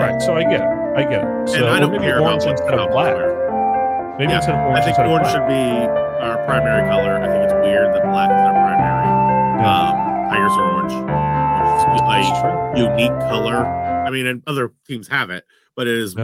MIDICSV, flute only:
0, 0, Header, 1, 2, 480
1, 0, Start_track
1, 0, Key_signature, -1, "major"
1, 0, Tempo, 760456
1, 1239, Time_signature, 3, 2, 24, 8
1, 2680, Tempo, 749064
1, 4600, Tempo, 810811
1, 5080, Tempo, 763359
1, 7000, Tempo, 807537
1, 7960, Tempo, 875912
1, 8713, End_track
2, 0, Start_track
2, 0, Title_t, "Flute"
2, 0, Program_c, 0, 73
2, 0, Note_on_c, 0, 76, 45
2, 535, Note_on_c, 0, 74, 39
2, 545, Note_off_c, 0, 76, 0
2, 780, Note_on_c, 0, 72, 37
2, 790, Note_off_c, 0, 74, 0
2, 1247, Note_off_c, 0, 72, 0
2, 1252, Note_on_c, 0, 74, 48
2, 1720, Note_on_c, 0, 72, 44
2, 1730, Note_off_c, 0, 74, 0
2, 2202, Note_off_c, 0, 72, 0
2, 2207, Note_on_c, 0, 79, 48
2, 2510, Note_off_c, 0, 79, 0
2, 2684, Note_on_c, 0, 77, 52
2, 3390, Note_on_c, 0, 76, 46
2, 3400, Note_off_c, 0, 77, 0
2, 3625, Note_off_c, 0, 76, 0
2, 3629, Note_on_c, 0, 74, 53
2, 4112, Note_on_c, 0, 76, 66
2, 4122, Note_off_c, 0, 74, 0
2, 4601, Note_on_c, 0, 74, 54
2, 4610, Note_off_c, 0, 76, 0
2, 5080, Note_on_c, 0, 79, 57
2, 5089, Note_off_c, 0, 74, 0
2, 5558, Note_on_c, 0, 81, 69
2, 5567, Note_off_c, 0, 79, 0
2, 6028, Note_off_c, 0, 81, 0
2, 6032, Note_on_c, 0, 79, 57
2, 6290, Note_on_c, 0, 81, 48
2, 6299, Note_off_c, 0, 79, 0
2, 6356, Note_on_c, 0, 79, 51
2, 6366, Note_off_c, 0, 81, 0
2, 6403, Note_on_c, 0, 77, 44
2, 6412, Note_off_c, 0, 79, 0
2, 6449, Note_on_c, 0, 79, 43
2, 6459, Note_off_c, 0, 77, 0
2, 6508, Note_on_c, 0, 84, 60
2, 6517, Note_off_c, 0, 79, 0
2, 6825, Note_off_c, 0, 84, 0
2, 7002, Note_on_c, 0, 81, 65
2, 7711, Note_on_c, 0, 77, 51
2, 7720, Note_off_c, 0, 81, 0
2, 7962, Note_on_c, 0, 74, 52
2, 7971, Note_off_c, 0, 77, 0
2, 8201, Note_on_c, 0, 76, 40
2, 8209, Note_off_c, 0, 74, 0
2, 8402, Note_on_c, 0, 79, 29
2, 8410, Note_off_c, 0, 76, 0
2, 8443, Note_on_c, 0, 77, 51
2, 8452, Note_off_c, 0, 79, 0
2, 8713, Note_off_c, 0, 77, 0
2, 8713, End_track
0, 0, End_of_file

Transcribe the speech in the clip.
Right. So I get it. I get it. So and I don't maybe care orange instead of black. wear. Maybe Yeah, instead of orange, I think orange should be our primary color. I think it's weird that black is our primary. Yeah. Um, Tigers are orange. Orange is a true. unique color. I mean, and other teams have it, but it is Yeah.